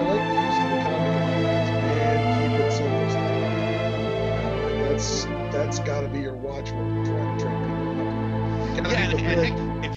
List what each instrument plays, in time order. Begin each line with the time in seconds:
0.03 double bass section A1, viola section E3 C4, cello section C4, violin section A4 C5 A5
0.50 viola section F3
0.96 viola section E3 C4, cello section E4, violin section C5 E5
1.42 viola section B3
1.90 viola section D3, cello section A4, violin section D5 F5
2.37 viola section D3
2.87 viola section E3 A3, cello section G4, violin section A4 C5 E5
3.40 cello section F4
3.95 viola section D3 A3, violin section G4, cello section A4
4.54 violin section D5
5.15 viola section F3 D4, violin section F4 D5, cello section F4
6.43 double bass section A1, cello section A2, viola section E3 C4, violin section E4 A4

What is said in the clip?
like the use of the comic in that because man, keep it simple, stupid. You know that's that's got to be your watchword when trying to train people up. You got to yeah, be prepared. Heck, if